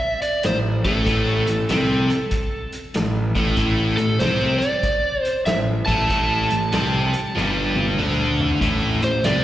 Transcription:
0.00 0.22 E5 medium
0.22 0.45 D5 medium
0.22 closed hi-hat medium
0.43 0.83 A1 medium
0.43 0.77 A2 medium
0.43 0.56 C5 medium
0.43 snare loud
0.43 closed hi-hat medium
0.84 1.05 A1 medium
0.84 1.04 A2 medium
0.84 1.05 A3 medium
0.84 2.70 A4 medium
0.84 kick loud
0.84 closed hi-hat medium
1.06 1.45 A1 medium
1.06 1.46 A2 medium
1.06 1.46 A3 medium
1.06 kick medium
1.06 closed hi-hat medium
1.47 1.68 A1 medium
1.47 1.65 A2 medium
1.47 closed hi-hat medium
1.69 2.08 C2 medium
1.69 2.09 C3 medium
1.69 2.09 C4 medium
1.69 snare medium
1.69 closed hi-hat medium
2.10 closed hi-hat medium
2.31 kick loud
2.31 closed hi-hat medium
2.72 closed hi-hat medium
2.94 3.34 A1 medium
2.94 3.28 A2 medium
2.94 snare medium
2.94 closed hi-hat medium
3.35 3.56 A1 medium
3.35 3.56 A2 medium
3.35 3.57 A3 medium
3.35 kick medium
3.35 closed hi-hat soft
3.57 3.96 A1 medium
3.57 3.98 A2 medium
3.57 3.98 A3 medium
3.57 kick medium
3.57 closed hi-hat medium
3.97 4.19 A1 medium
3.97 4.17 A2 medium
3.97 4.19 A4 medium
3.97 closed hi-hat soft
4.19 4.59 C2 medium
4.19 4.61 C3 medium
4.19 4.62 C4 medium
4.19 4.58 C5 medium
4.19 snare loud
4.19 closed hi-hat medium
4.59 5.22 D5 medium
4.59 closed hi-hat medium
4.83 kick medium
4.83 closed hi-hat medium
5.22 5.46 C5 medium
5.22 closed hi-hat medium
5.46 5.85 A1 medium
5.46 5.81 A2 medium
5.46 5.57 E5 medium
5.46 snare loud
5.46 closed hi-hat medium
5.86 6.08 A1 medium
5.86 6.08 A2 medium
5.86 6.09 A3 loud
5.86 7.93 A5 medium
5.86 kick medium
5.86 closed hi-hat medium
6.09 6.48 A1 medium
6.09 6.49 A2 medium
6.09 6.50 A3 loud
6.09 kick medium
6.09 closed hi-hat medium
6.50 6.72 A1 medium
6.50 6.69 A2 medium
6.50 closed hi-hat medium
6.72 7.11 C2 medium
6.72 7.12 C3 medium
6.72 7.13 C4 medium
6.72 snare loud
6.72 closed hi-hat medium
7.13 closed hi-hat medium
7.35 7.95 G1 medium
7.35 7.97 G2 medium
7.35 7.98 G3 medium
7.35 snare medium
7.76 high tom medium
7.88 high tom medium
7.98 8.57 D2 medium
7.98 8.60 D3 medium
7.98 8.60 D4 medium
7.98 mid tom medium
8.40 floor tom medium
8.51 floor tom medium
8.61 8.99 A1 medium
8.61 9.01 A2 medium
8.61 9.01 A3 medium
8.61 kick medium
8.61 closed hi-hat medium
9.02 9.22 A1 medium
9.02 9.19 A2 medium
9.02 9.25 C5 medium
9.02 closed hi-hat medium
9.23 9.44 C2 medium
9.23 9.44 C3 medium
9.23 9.44 C4 medium
9.23 9.44 D5 medium
9.23 snare loud
9.23 closed hi-hat medium

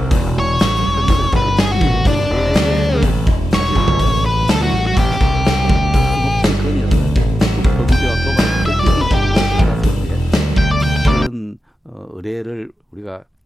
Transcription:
0.11 0.56 E1 loud
0.11 kick loud
0.11 open hi-hat medium
0.40 1.32 C#5 loud
0.59 0.83 A1 medium
0.59 snare loud
0.59 open hi-hat medium
0.86 1.08 E1 medium
1.08 1.31 E1 medium
1.08 kick loud
1.08 open hi-hat soft
1.33 1.78 G1 medium
1.33 1.58 B4 medium
1.33 kick medium
1.57 1.72 G#4 medium
1.57 snare loud
1.57 open hi-hat medium
1.72 2.06 F#4 medium
1.81 2.04 A1 loud
1.81 kick loud
2.05 2.28 G1 medium
2.05 3.01 D4 loud
2.05 kick loud
2.05 open hi-hat medium
2.30 2.53 E1 medium
2.54 3.00 D2 medium
2.54 snare loud
2.54 open hi-hat medium
3.03 3.26 A1 medium
3.03 kick medium
3.03 open hi-hat medium
3.27 3.72 E1 medium
3.27 kick loud
3.51 4.24 C#5 loud
3.51 snare loud
3.51 open hi-hat medium
3.75 3.98 G1 loud
3.75 kick medium
3.88 floor tom medium
4.00 4.45 A1 medium
4.00 kick loud
4.00 open hi-hat medium
4.26 4.49 B4 medium
4.48 4.71 D2 medium
4.48 4.61 A4 medium
4.48 snare loud
4.48 open hi-hat medium
4.63 4.85 F#4 medium
4.72 4.95 A1 medium
4.87 4.98 F#4 medium
4.97 5.20 A1 medium
4.97 6.40 G4 medium
4.97 kick loud
4.97 open hi-hat soft
5.11 snare soft
5.21 5.67 C2 medium
5.21 kick loud
5.45 snare medium
5.45 open hi-hat soft
5.69 5.92 D2 loud
5.69 kick loud
5.94 6.17 C2 loud
5.94 kick loud
5.94 open hi-hat medium
6.19 6.42 A1 medium
6.42 6.88 G1 medium
6.42 snare loud
6.42 open hi-hat medium
6.91 7.14 D2 medium
6.91 kick loud
6.91 open hi-hat soft
7.16 7.61 A1 medium
7.16 kick loud
7.40 snare loud
7.40 open hi-hat medium
7.64 7.87 C2 medium
7.64 kick loud
7.88 8.34 E1 medium
7.88 kick loud
7.88 open hi-hat medium
7.92 8.62 G5 loud
8.37 8.61 A1 loud
8.37 snare loud
8.37 open hi-hat medium
8.62 8.85 E1 medium
8.62 8.79 E5 medium
8.79 9.01 D5 medium
8.86 9.09 E1 medium
8.86 kick medium
8.86 open hi-hat soft
9.01 9.12 B4 medium
9.11 9.56 G1 medium
9.11 9.60 G4 loud
9.11 kick loud
9.35 snare medium
9.35 open hi-hat medium
9.59 9.82 A1 medium
9.59 kick loud
9.84 10.07 G1 medium
9.84 kick loud
9.84 open hi-hat medium
10.08 10.31 E1 medium
10.32 10.56 D2 medium
10.32 snare loud
10.32 open hi-hat medium
10.56 11.02 D2 medium
10.56 10.69 G5 medium
10.56 kick medium
10.71 10.82 D5 medium
10.80 10.94 G5 medium
10.80 open hi-hat soft
10.96 11.07 G5 loud
11.05 11.27 D2 medium
11.05 11.19 D5 medium
11.05 kick loud
11.22 11.27 G5 medium

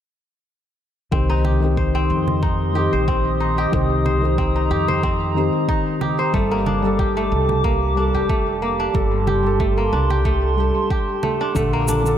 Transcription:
1.11 2.05 C2 medium
1.11 1.58 D#3 medium
1.11 1.94 C4 medium
1.11 1.58 C4 medium
1.11 6.30 G4 medium
1.11 1.59 G4 medium
1.11 6.30 D#5 medium
1.11 3.71 C6 medium
1.11 6.30 D#6 medium
1.11 kick medium
1.30 2.42 D#4 medium
1.45 2.75 G4 medium
1.45 low conga medium
1.60 2.71 D#3 medium
1.60 2.72 C4 medium
1.64 2.73 G4 medium
1.77 2.92 C5 medium
1.77 kick loud
1.95 3.07 C4 medium
2.10 2.87 F2 medium
2.27 low conga medium
2.43 3.40 D#4 medium
2.43 kick medium
2.73 3.68 D#3 medium
2.73 3.70 C4 medium
2.73 3.58 G4 medium
2.77 3.71 G4 medium
2.93 3.68 A#1 medium
2.93 4.05 C5 medium
3.08 4.38 C4 medium
3.08 kick medium
3.40 4.55 D#4 medium
3.58 4.70 G4 medium
3.72 4.66 C2 medium
3.72 4.19 D#3 medium
3.72 4.19 C4 medium
3.72 4.20 G4 loud
3.72 6.32 A#5 medium
3.72 kick medium
4.06 4.88 C5 medium
4.06 low conga medium
4.21 5.32 D#3 medium
4.21 5.33 C4 medium
4.21 5.33 G4 medium
4.38 5.03 C4 medium
4.38 kick loud
4.56 5.68 D#4 medium
4.71 5.48 F2 medium
4.71 6.01 G4 medium
4.88 6.07 C5 medium
4.88 low conga medium
5.03 6.83 C4 medium
5.03 kick loud
5.34 6.29 D#3 medium
5.34 6.30 C4 medium
5.34 6.31 G4 medium
5.69 6.73 D#4 medium
5.69 kick loud
6.01 6.99 G4 medium
6.01 low conga medium
6.19 7.38 C5 medium
6.33 7.26 G1 medium
6.33 6.79 G3 medium
6.33 6.57 A3 medium
6.33 11.52 G4 medium
6.33 6.81 A4 medium
6.33 12.18 A5 medium
6.33 8.92 D6 medium
6.33 kick loud
6.51 7.23 A#3 medium
6.66 7.97 D4 medium
6.66 low conga medium
6.82 7.93 G3 medium
6.82 7.94 A4 medium
6.99 8.14 G4 medium
6.99 kick loud
7.17 7.70 A3 medium
7.32 8.08 C2 medium
7.49 low conga medium
7.64 8.36 A#3 medium
7.64 kick loud
7.95 8.90 G3 medium
7.95 8.79 D4 medium
7.95 8.92 A4 medium
8.14 8.90 F1 medium
8.14 9.27 G4 medium
8.29 8.68 A3 medium
8.29 kick loud
8.62 9.66 A#3 medium
8.80 9.92 D4 medium
8.94 9.87 G1 medium
8.94 9.40 G3 medium
8.94 9.41 A4 medium
8.94 11.53 C6 medium
8.94 kick loud
9.27 10.10 G4 medium
9.27 low conga medium
9.43 10.53 G3 medium
9.43 10.55 A4 medium
9.60 9.84 A3 medium
9.60 kick loud
9.78 10.31 A#3 medium
9.93 10.69 C2 medium
9.93 11.40 D4 medium
10.10 10.90 G4 medium
10.10 low conga medium
10.25 11.23 A3 medium
10.25 kick loud
10.56 11.51 G3 medium
10.56 11.53 A4 medium
10.90 12.18 G4 medium
10.90 kick loud
11.23 11.56 A3 medium
11.23 low conga medium
11.41 11.88 D4 medium
11.55 12.18 A#1 medium
11.55 12.01 D3 medium
11.55 11.79 A3 medium
11.55 12.18 F4 medium
11.55 12.02 A4 medium
11.55 12.18 D6 medium
11.55 kick medium
11.55 shaker soft
11.73 12.18 A#3 medium
11.88 12.18 D4 medium
11.88 low conga medium
11.88 shaker medium
12.04 12.18 D3 medium
12.04 shaker soft
12.08 12.18 A4 medium

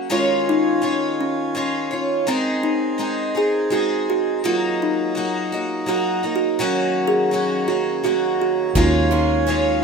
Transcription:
0.00 0.10 A#3 medium
0.00 0.11 F#4 medium
0.10 0.82 D#3 medium
0.10 2.25 D#3 medium
0.10 0.81 G#3 medium
0.10 0.81 C#4 medium
0.10 0.82 F4 medium
0.10 0.48 F4 loud
0.10 2.26 F4 medium
0.10 0.83 C#5 medium
0.10 2.25 C#5 medium
0.10 4.40 G#5 medium
0.49 1.22 D#4 loud
0.81 1.53 G#3 medium
0.81 1.54 C#4 medium
0.81 1.55 F4 medium
0.81 1.55 C#5 medium
1.21 2.24 C#4 medium
1.55 1.91 G#3 medium
1.55 1.91 C#4 medium
1.55 1.91 F4 medium
1.55 1.90 C#5 medium
1.91 2.28 C#4 soft
1.91 2.28 F4 soft
1.91 2.27 C#5 medium
2.25 4.43 D#3 medium
2.25 2.97 G#3 medium
2.25 2.98 C4 medium
2.25 2.65 C4 loud
2.25 4.40 D#4 medium
2.25 2.99 D#4 medium
2.25 2.99 G#4 medium
2.25 4.41 C5 medium
2.63 3.37 D#4 loud
2.98 3.34 G#3 medium
2.98 3.35 C4 medium
2.98 3.34 D#4 medium
2.98 3.34 G#4 medium
3.35 3.71 C4 soft
3.35 3.71 D#4 soft
3.35 3.71 G#4 soft
3.35 3.73 G#4 loud
3.70 4.43 G#3 medium
3.70 4.43 C4 medium
3.70 4.44 D#4 medium
3.70 4.08 F#4 loud
3.70 4.44 G#4 medium
4.10 4.45 F#4 loud
4.42 5.15 D#3 medium
4.42 8.71 F#3 medium
4.42 5.15 F#3 medium
4.42 5.16 A#3 medium
4.42 5.16 D#4 medium
4.42 4.81 F4 loud
4.42 6.57 D#5 medium
4.42 8.71 A#5 medium
4.82 5.92 D#4 loud
5.15 5.51 F#3 medium
5.15 5.52 A#3 medium
5.15 5.52 D#4 medium
5.15 5.51 F#4 medium
5.52 5.86 A#3 soft
5.52 5.87 D#4 soft
5.52 5.88 F#4 medium
5.86 6.23 F#3 medium
5.86 6.23 A#3 medium
5.86 6.23 D#4 medium
5.86 6.34 F#4 loud
5.86 6.22 F#4 medium
6.23 6.59 A#3 soft
6.23 6.60 D#4 medium
6.23 6.59 F#4 medium
6.36 7.10 F#4 loud
6.59 7.31 D#3 medium
6.59 8.73 D#3 medium
6.59 7.30 F#3 medium
6.59 7.31 A#3 medium
6.59 7.33 C#4 medium
6.59 7.32 F#4 medium
6.59 9.84 C#5 medium
7.07 7.69 G#4 loud
7.31 7.67 F#3 medium
7.31 7.68 A#3 medium
7.31 7.68 C#4 medium
7.31 7.66 F#4 medium
7.68 8.03 A#3 soft
7.68 8.04 C#4 soft
7.68 8.03 F#4 medium
8.03 8.75 F#3 medium
8.03 8.76 A#3 medium
8.03 8.76 C#4 medium
8.03 8.40 F#4 loud
8.03 8.77 F#4 medium
8.42 8.78 F#4 loud
8.75 9.84 D#2 loud
8.75 9.84 D#3 medium
8.75 9.48 D#3 medium
8.75 9.47 G#3 medium
8.75 9.47 C#4 medium
8.75 9.84 F4 medium
8.75 9.13 F4 loud
8.75 9.48 F4 medium
8.75 9.49 C#5 medium
8.75 9.84 G#5 medium
8.75 kick medium
8.75 ride soft
9.11 9.84 G#3 medium
9.11 9.45 C#4 medium
9.11 9.84 D#4 loud
9.11 9.84 F4 medium
9.47 9.84 G#3 medium
9.47 9.84 C#4 medium
9.47 9.83 F4 medium
9.47 9.81 C#5 medium
9.47 ride medium

